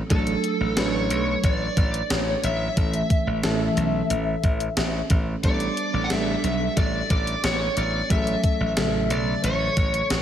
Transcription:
Already playing: fm electric piano F#3 A3 C#4 A4
0.10 slap bass A1, fm electric piano F#3 A3 D4 A4, lead electric guitar A4, kick, closed hi-hat
0.27 closed hi-hat
0.44 closed hi-hat
0.60 slap bass A1
0.77 slap bass A1, fm electric piano F#3 A3 D4 B4, lead electric guitar C#5, snare, closed hi-hat
1.10 slap bass B1, closed hi-hat
1.44 slap bass A1, lead electric guitar D5, kick, closed hi-hat
1.77 slap bass A1, kick, closed hi-hat
1.94 closed hi-hat
2.10 slap bass A1, lead electric guitar C#5, snare, closed hi-hat
2.44 slap bass A1, lead electric guitar E5, closed hi-hat
2.76 slap bass A1, fm electric piano E3 A3 C#4 A4, kick, closed hi-hat
2.94 closed hi-hat
3.10 kick, closed hi-hat
3.27 slap bass A1
3.43 slap bass A1, fm electric piano E3 A3 C#4 A4, snare, closed hi-hat
3.77 slap bass B1, closed hi-hat
4.10 slap bass A1, closed hi-hat
4.44 slap bass A1, kick, closed hi-hat
4.60 closed hi-hat
4.77 slap bass A1, snare, closed hi-hat
5.10 slap bass A1, kick, closed hi-hat
5.43 slap bass A1, fm electric piano G3 B3 D4 A4, lead electric guitar D5, kick, closed hi-hat
5.60 closed hi-hat
5.77 closed hi-hat
5.94 slap bass A1
6.04 lead electric guitar F#5
6.10 slap bass A1, fm electric piano G3 B3 D4 A4, lead electric guitar E5, snare, closed hi-hat
6.44 slap bass B1, closed hi-hat
6.77 slap bass A1, lead electric guitar D5, kick, closed hi-hat
7.10 slap bass A1, lead electric guitar D5, kick, closed hi-hat
7.27 closed hi-hat
7.44 slap bass A1, lead electric guitar C#5, snare, closed hi-hat
7.77 slap bass A1, lead electric guitar D5, closed hi-hat
8.10 slap bass A1, fm electric piano F#3 A3 C#4 G#4, lead electric guitar E5, kick, closed hi-hat
8.17 fm electric piano A4
8.27 closed hi-hat
8.44 kick, closed hi-hat
8.60 slap bass A1
8.76 slap bass A1, fm electric piano C#3 F#3 A3 A4, snare, closed hi-hat
9.10 slap bass B1, lead electric guitar D5, closed hi-hat
9.44 slap bass A1, lead electric guitar C#5, closed hi-hat
9.77 slap bass A1, kick, closed hi-hat
9.94 closed hi-hat
10.10 slap bass A1, snare, closed hi-hat

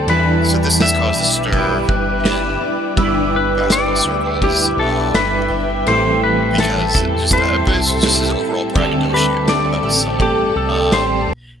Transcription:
Already playing: twelve-string acoustic guitar A3 C4 G4, clean electric guitar G4 A4
0.07 analog synth bass E2, clean electric guitar E3 G3 D4 E4, twelve-string acoustic guitar E3 B4, ambient pad B4 E5 G5 D6, electric slide guitar B4, ride
0.12 clean electric guitar B4
0.44 twelve-string acoustic guitar E4
0.80 twelve-string acoustic guitar D4, electric slide guitar E5, snare, ride, tambourine
1.15 analog synth bass B1, twelve-string acoustic guitar E4, clean electric guitar B4
1.19 clean electric guitar D4 E4
1.52 clean electric guitar G3 D4 E4, twelve-string acoustic guitar G3, kick, ride
1.57 clean electric guitar B4
1.88 analog synth bass G1, twelve-string acoustic guitar B4, glockenspiel F#6, kick
2.24 clean electric guitar G3 D4, twelve-string acoustic guitar E4, snare, ride, tambourine
2.28 clean electric guitar E4 B4
2.61 twelve-string acoustic guitar D4
2.96 analog synth bass G1, clean electric guitar G3 D4, twelve-string acoustic guitar G3 B4, glockenspiel E6, kick, ride
3.01 clean electric guitar E4 B4
3.34 twelve-string acoustic guitar E4, electric slide guitar B4
3.70 twelve-string acoustic guitar D4, electric slide guitar D5, snare, ride, tambourine
4.05 analog synth bass D2, twelve-string acoustic guitar E4
4.41 clean electric guitar G3 D4 E4, twelve-string acoustic guitar D4, electric slide guitar G4, kick, ride
4.46 clean electric guitar B4
4.77 analog synth bass B1, electric slide guitar A4, twelve-string acoustic guitar B4
5.14 analog synth bass G1, clean electric guitar G3 D4 E4, twelve-string acoustic guitar E4, electric slide guitar B4, snare, ride, tambourine
5.19 clean electric guitar B4
5.50 analog synth bass G1, twelve-string acoustic guitar D4
5.86 analog synth bass A1, clean electric guitar A2 E3 G3 C4 E4 A4, twelve-string acoustic guitar A2 A4, ambient pad A4 A5, electric slide guitar C5, ride
6.23 twelve-string acoustic guitar E4, electric slide guitar B4
6.58 twelve-string acoustic guitar C4, electric slide guitar A4, snare, ride, tambourine
6.94 analog synth bass E2, clean electric guitar C4 E4 A4, twelve-string acoustic guitar E4, kick
6.99 clean electric guitar G3
7.30 clean electric guitar G3 C4 E4, twelve-string acoustic guitar G3, electric slide guitar C5, kick, ride
7.35 clean electric guitar A4
7.67 analog synth bass C2, twelve-string acoustic guitar A4, kick
8.02 clean electric guitar G3 C4 E4, twelve-string acoustic guitar E4, snare, ride, tambourine
8.07 clean electric guitar A4
8.39 twelve-string acoustic guitar C4
8.75 analog synth bass D2, twelve-string acoustic guitar D3 A4, clean electric guitar D3 G3 C4 G4 A4, ambient pad D5 G5 A5, kick, ride
9.11 twelve-string acoustic guitar G4, electric slide guitar B4, glockenspiel D6
9.47 twelve-string acoustic guitar C4, electric slide guitar D5, snare, ride, tambourine
9.82 analog synth bass A1, twelve-string acoustic guitar G4, clean electric guitar G4 A4
9.87 clean electric guitar C4
10.19 clean electric guitar G3 C4 G4, twelve-string acoustic guitar A3, electric slide guitar G4, kick, ride
10.24 clean electric guitar A4
10.56 analog synth bass C2, twelve-string acoustic guitar A4, electric slide guitar A4
10.91 analog synth bass A1, clean electric guitar G3 C4 G4, twelve-string acoustic guitar G4, electric slide guitar C5, snare, ride, tambourine
10.96 clean electric guitar A4
11.28 analog synth bass D2, twelve-string acoustic guitar C4

